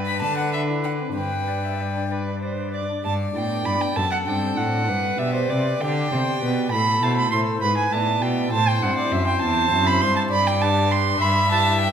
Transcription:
Already playing: G2 B4 D5
0.06 D4 B5
0.21 D3 A5
0.37 D5 F#5
0.52 D4 E5
0.68 E4
0.84 D4 F#5
1.00 C4
1.16 G2 B4 G5
1.32 B4
1.48 D5
1.65 E5
1.80 D5
1.95 D4
2.10 B4 D5
2.27 B4
2.41 C5 D5
2.58 B4
2.74 D5
2.90 D4
3.04 G2 D5 A5
3.35 A2 B3 D4 D5 G5
3.65 G2 B5
3.81 G5
3.95 F#2 A4 A5
4.11 F#5
4.26 G2 C4 D4 D5 G5
4.57 A2 F#5
4.87 G2 B4
5.18 B2 B3 G4 D5 E5
5.34 C5
5.50 C3 D5
5.81 D3 D5 G5
6.12 C3 B3 G4 C5 D5
6.41 B2 B4
6.71 A2 A4 B5
7.02 B2 A3 E4 C5 A5
7.17 B5
7.31 A2 C6
7.62 G#2 B4 B5
7.77 G#5
7.92 A2 B3 E4 D5 A5
8.22 B2 G5
8.52 A2 C5 A5
8.68 G5
8.82 G2 C4 E4 C5 F#5
8.97 D5
9.12 F#2 E5
9.27 G5
9.42 E2 A5
9.71 F#2 C4 E4 C5
9.86 B5
10.01 G2 C6
10.16 A5
10.31 G2 D5 B5
10.47 G5
10.61 D4 G4 B4 A5
10.91 C6
11.20 G2 E5 B5
11.50 E4 G4 B4 A5
11.81 G5

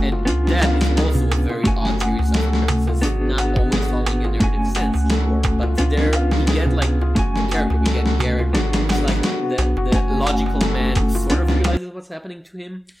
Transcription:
Already playing: F#1 A3 C#4 F#4 A4 F#5 G#5
0.12 F4, darbuka tek
0.25 C#2 B3 C#4 D4 F4, closed hi-hat, darbuka tek
0.47 snare
0.61 F5, snare, closed hi-hat, darbuka tek
0.81 snare, closed hi-hat, darbuka tek
0.96 G#4, snare, closed hi-hat, darbuka tek
1.15 darbuka dum
1.31 closed hi-hat, darbuka tek
1.49 F4, darbuka tek
1.63 F#1 A3 C#4 F#4 G#5, kick, closed hi-hat, darbuka tek
1.85 snare
2.00 F#5, closed hi-hat, darbuka tek
2.18 C#2, darbuka tek
2.34 A4, snare, closed hi-hat, darbuka tek
2.53 snare
2.68 closed hi-hat, darbuka tek, darbuka dum
2.87 F4, darbuka tek
3.02 G#1 B3 D4 F#4 G#4, closed hi-hat, darbuka tek
3.38 F#5, closed hi-hat, darbuka tek
3.56 kick, darbuka tek
3.72 G#4, snare, closed hi-hat, darbuka tek
4.06 closed hi-hat, darbuka tek
4.24 F4, darbuka tek
4.40 F#1 A3 C#4 F#4 G#5, kick, closed hi-hat, darbuka tek
4.75 F#5, closed hi-hat, darbuka tek
4.94 C#2, darbuka tek
5.10 A4, snare, closed hi-hat, darbuka tek
5.43 kick, closed hi-hat, darbuka tek
5.63 F4, darbuka tek
5.78 C#2 B3 C#4 D4 F4, closed hi-hat, darbuka tek
5.97 snare
6.13 F5, closed hi-hat, darbuka tek
6.31 snare, darbuka tek
6.47 G#4, snare, closed hi-hat, darbuka tek
6.66 darbuka dum
6.82 closed hi-hat, darbuka tek
7.01 F4, darbuka tek
7.15 F#1 A3 C#4 F#4, kick, closed hi-hat, darbuka tek
7.19 G#5
7.36 snare
7.51 F#5, closed hi-hat, darbuka tek
7.70 C#2, darbuka tek
7.85 A4, snare, closed hi-hat, darbuka tek
8.06 snare
8.19 closed hi-hat, darbuka tek, darbuka dum
8.39 F4, darbuka tek
8.53 G#1 B3 D4 F#4 G#4, snare, closed hi-hat, darbuka tek
8.73 snare, closed hi-hat
8.89 F#5, snare, closed hi-hat, darbuka tek
9.08 snare, closed hi-hat, darbuka tek
9.23 F#4, snare, closed hi-hat, darbuka tek
9.42 F#4
9.58 B1, closed hi-hat, darbuka tek
9.76 F#1 F#4, darbuka tek
9.92 F#1 A3 C#4 F#4 G#5, kick, closed hi-hat, darbuka tek
10.27 F#5, closed hi-hat, darbuka tek
10.46 darbuka tek
10.61 A4, snare, closed hi-hat, darbuka tek
10.95 kick, closed hi-hat, darbuka tek
11.15 F4, darbuka tek
11.30 C#2 B3 C#4 D4 F4, closed hi-hat, darbuka tek
11.34 F4
11.48 snare
11.64 F5, snare, closed hi-hat, darbuka tek

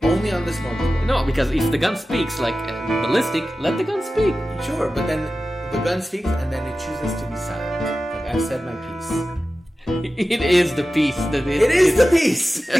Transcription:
0.01 A1 E3 A3 B3 C4 E4
0.79 E1 E3 A3 B3 C4 E4
1.58 A1 E3 A3 B3 C4 E4
1.86 D5
2.09 A1 E3 A3 B3 E4 A4 B4 E5
2.37 E4 B4
2.87 E1 E3 A3 B3 E4 A4 B4 D5
3.42 C5
3.65 A1 E3 A3 B3 E4 B4
3.93 C4 F4 A4
4.17 A1 F3 A3 C4 F4
4.58 F4 B4
4.95 A1 F3 A3 C4 F4 A4 C5
5.72 A1 F3 A3 C4 F4
6.24 D2 D3 A3 D4 F4 A4
6.53 D4 F4 B4
7.03 A1 D3 A3 D4 F4
7.30 D4 F4 A4
7.59 C5
7.71 D5
7.80 D2 D3 A3 D4 F4 E5
8.10 C#2 D5
8.19 D2
8.27 D#2
8.32 E2 E3 A3 B3 E4 B4
9.09 B1 B2 E3 G#3 B3 E4
9.36 E2
9.87 B1 B2 E3 G#3 B3 E4
10.39 D2 D3 F3 A3 C4 D4 F4 A4 C5
10.69 F4 A4 D5
11.16 A1 D3 F3 A3 C4 D4 F4
11.44 F4 A4 C5
11.73 D5
11.86 E5
11.94 D2 D3 F3 A3 C4 D4 F4
11.99 F5

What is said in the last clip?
only on the smorgasbord. No, because if the gun speaks, like in ballistic, let the gun speak. Sure, but then the gun speaks, and then it chooses to be silent. Like I've said my piece. It is the piece that it, It is the piece.